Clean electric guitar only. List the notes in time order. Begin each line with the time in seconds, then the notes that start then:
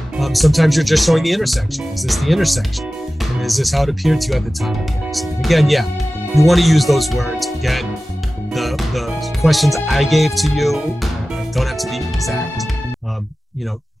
0.12 D#4 F#4 C5
0.26 D#4 F#4 C5
0.40 muted clean electric guitar stroke
0.53 C#4 E4 B4
0.68 C#4 E4 B4
0.82 muted clean electric guitar stroke
0.96 muted clean electric guitar stroke
1.09 C#4 E4 C#5
1.24 muted clean electric guitar stroke
1.38 muted clean electric guitar stroke
1.65 muted clean electric guitar stroke
1.79 C#4 E4 B4
1.93 muted clean electric guitar stroke
2.21 muted clean electric guitar stroke
2.35 C#4 E4 C#5
2.50 muted clean electric guitar stroke
2.64 muted clean electric guitar stroke
2.77 D#4 F#4 B4
2.92 D#4 F#4 B4
3.06 muted clean electric guitar stroke
3.19 muted clean electric guitar stroke
3.34 D#4 F#4 B4
3.48 muted clean electric guitar stroke
3.62 muted clean electric guitar stroke
3.91 muted clean electric guitar stroke
4.04 D#4 F#4 B4
4.19 muted clean electric guitar stroke
4.32 muted clean electric guitar stroke
4.46 muted clean electric guitar stroke
4.60 D#4 F#4 B4
4.74 D#4 F#4 B4
4.89 muted clean electric guitar stroke
5.02 D#4 F#4 B4
5.15 D#4 F#4 B4
5.31 muted clean electric guitar stroke
5.44 muted clean electric guitar stroke
5.58 D#4 F#4 C#5
5.72 muted clean electric guitar stroke
5.86 muted clean electric guitar stroke
6.13 muted clean electric guitar stroke
6.28 D#4 F#4 B4
6.42 muted clean electric guitar stroke
6.69 muted clean electric guitar stroke
6.83 D#4 F#4 C#5
6.98 muted clean electric guitar stroke
7.12 muted clean electric guitar stroke
7.26 D#4 F#4 B4
7.40 D#4 F#4 B4
7.54 muted clean electric guitar stroke
7.68 muted clean electric guitar stroke
7.82 D#4 F#4 B4
7.96 muted clean electric guitar stroke
8.10 muted clean electric guitar stroke
8.38 muted clean electric guitar stroke
8.51 D#4 F#4 B4
8.65 muted clean electric guitar stroke
8.79 muted clean electric guitar stroke
8.93 muted clean electric guitar stroke
9.07 E4 A#4 D#5
9.21 E4 A#4 D#5
9.35 muted clean electric guitar stroke
9.48 E4 A#4 D#5
9.62 E4 A#4 D#5
9.76 muted clean electric guitar stroke
9.91 muted clean electric guitar stroke
10.04 E4 A#4 E5
10.17 muted clean electric guitar stroke
10.32 muted clean electric guitar stroke
10.59 muted clean electric guitar stroke
10.73 E4 A#4 D#5
10.88 muted clean electric guitar stroke
11.16 muted clean electric guitar stroke
11.30 E4 A#4 E5
11.45 muted clean electric guitar stroke
11.58 muted clean electric guitar stroke
11.72 F#4 A4 E5
11.86 F#4 A4 E5
12.00 muted clean electric guitar stroke
12.14 muted clean electric guitar stroke
12.28 F#4 A4 E5
12.42 muted clean electric guitar stroke
12.55 muted clean electric guitar stroke
12.84 muted clean electric guitar stroke